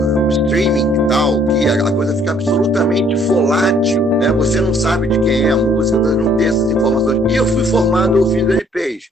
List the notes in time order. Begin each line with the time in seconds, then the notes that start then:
Already playing: D2 D3 A3 D4 F4 C5
0.15 A3 D4 F4 C5
0.65 A3 D4 F4 C5
0.98 A3 D4 F4 C5
1.48 A3 D4 F4 C5
1.64 G2 A#3 D4 G4 D5
2.46 A#3 D4 G4 D5
2.79 A#3 D4 G4 A#4
3.29 A#3 D4 G4 D5
3.62 A#3 D4 G4 D5
4.11 A#3 D4 G4 D5
4.28 A1 A2 A3 E4 G4 C5
5.10 A3 E4 G4 C5
5.43 A3 E4 G4 C5
5.92 A3 E4 G4 A4
6.26 A3 E4 G4 D5
6.75 A3 E4 G4 C5
7.24 A1 A2 A3 E4 F4 C5
7.74 A3 E4 F4 C5
8.07 A3 E4 F4 G4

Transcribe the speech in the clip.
o streaming e tal, que a, a coisa fica absolutamente volátil, né? Você não sabe de quem é a música, não tem essas informações. E eu fui formado ouvindo LPs.